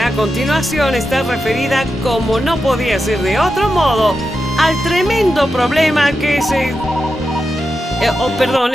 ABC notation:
X:1
M:6/8
L:1/8
Q:3/8=56
K:Ab
V:1 name="Violin"
d2 f f2 z | z e g a2 b | c'2 a g2 z | z c e f3 |]
V:2 name="Distorted electric guitar" clef=bass
[D,F,A,D] [F,A,D] [D,F,A,D] [D,F,A,D]2 [F,A,D] | [C,E,A,E] [E,A,E] [C,E,A,E] [C,E,A,E]2 [E,A,E] | [C,E,A,E] [E,A,E] [C,E,A,E] [C,E,A,E]2 [E,A,E] | [E,G,B,E] [G,B,E] [E,G,B,E] [E,G,B,E]2 [G,B,E] |]
V:3 name="Fingered electric bass" clef=bass
D,,2 D,, F,, A,, _C,, | C,, C,, C,,2 G,,, E,, | C,,2 C,, F,, G,, =D,, | E,, E,, E,,2 B,,, G,, |]